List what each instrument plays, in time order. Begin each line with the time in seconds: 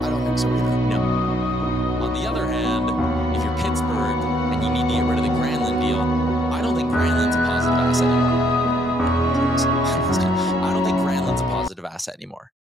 Already playing: grand piano B1 B3 D#4 F#4, double bass section B1, cello section B2, bassoon F#3, viola section B3, clarinet D#4, violin section F#4 D#5, flute section B5
0.26 bassoon F#3, grand piano D#4, clarinet D#4
0.59 bassoon F#3, grand piano B3, clarinet D#4
0.94 grand piano F#2, bassoon F#3, clarinet D#4, flute section D#6
1.28 bassoon F#3, grand piano B3, clarinet D#4
1.62 bassoon F#3, grand piano D#4, clarinet D#4
1.97 bassoon F#3, clarinet D#4, grand piano F#4, flute section C#6
2.32 bassoon F#3, grand piano D#4, clarinet D#4
2.65 bassoon F#3, grand piano B3, clarinet D#4
2.98 grand piano D#2, cello section D#2, double bass section D#2, bassoon F#3, clarinet B3, viola section B3, violin section F#4 F#5, flute section B5
3.31 bassoon F#3, grand piano B3, clarinet B3
3.64 bassoon F#3, clarinet B3, grand piano F#4
3.96 bassoon F#3, clarinet B3, grand piano B3, flute section F#5
4.28 bassoon F#3, clarinet B3, grand piano F#4
4.60 bassoon F#3, grand piano B3, clarinet B3
4.93 grand piano D#2, bassoon F#3, clarinet B3
5.27 grand piano D#3, bassoon F#3, clarinet B3
5.61 bassoon F#3, clarinet B3, grand piano F#4
5.94 bassoon F#3, grand piano B3, clarinet B3
6.27 bassoon F#3, clarinet B3, grand piano F#4
6.60 bassoon F#3, grand piano B3, clarinet B3
6.92 double bass section E1, grand piano E2, cello section E2, bassoon G#3, viola section B3, clarinet B3, violin section G#4 E5, flute section F#6
7.27 bassoon G#3, grand piano B3, clarinet B3
7.61 bassoon G#3, clarinet B3, grand piano E4, flute section E6
7.96 bassoon G#3, clarinet B3, grand piano G#4, flute section D#6
8.31 bassoon G#3, clarinet B3, grand piano E4
8.65 bassoon G#3, grand piano B3, clarinet B3
8.99 double bass section E1, grand piano E2, cello section E2, bassoon G#3, viola section C#4, clarinet C#4, violin section G#4 E5, flute section C#6
9.35 bassoon G#3, grand piano C#4, clarinet C#4
9.72 bassoon G#3, clarinet C#4, grand piano E4 G#4
10.07 double bass section F#1, cello section F#2, grand piano F#2, bassoon F#3, viola section C#4, clarinet E4, violin section F#4 E5, flute section A#5
10.47 bassoon F#3, grand piano C#4, clarinet E4
10.84 bassoon F#3, clarinet E4, grand piano E4 F#4
11.23 double bass section B1, grand piano B1, cello section B2, bassoon F#3, viola section B3, clarinet D#4, violin section F#4 D#5, flute section A#5